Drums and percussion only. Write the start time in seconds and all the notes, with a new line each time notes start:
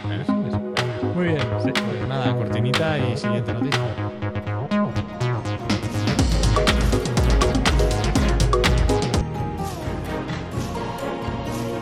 0.29 high conga
0.78 clap
1.02 high conga
1.40 clap
1.65 high conga
1.76 clap
2.25 high conga
2.75 clap
2.99 high conga
3.61 high conga
3.73 clap
5.70 snare
6.07 snare
6.19 kick, closed hi-hat, crash, high conga
6.32 closed hi-hat
6.43 mid tom, open hi-hat
6.56 closed hi-hat, high woodblock
6.68 kick, clap, closed hi-hat
6.81 snare, closed hi-hat
6.92 open hi-hat, high conga
7.05 closed hi-hat, mid tom
7.17 kick, closed hi-hat
7.30 snare, closed hi-hat
7.42 kick, clap, open hi-hat, high woodblock
7.55 closed hi-hat, high conga
7.66 kick, clap, closed hi-hat
7.79 closed hi-hat
7.91 open hi-hat
8.04 snare, closed hi-hat
8.15 kick, closed hi-hat, high conga
8.29 closed hi-hat
8.40 mid tom, open hi-hat
8.53 closed hi-hat, high woodblock
8.65 kick, clap, closed hi-hat
8.78 snare, closed hi-hat
8.89 open hi-hat, high conga
9.02 snare, closed hi-hat, mid tom
9.14 kick, closed hi-hat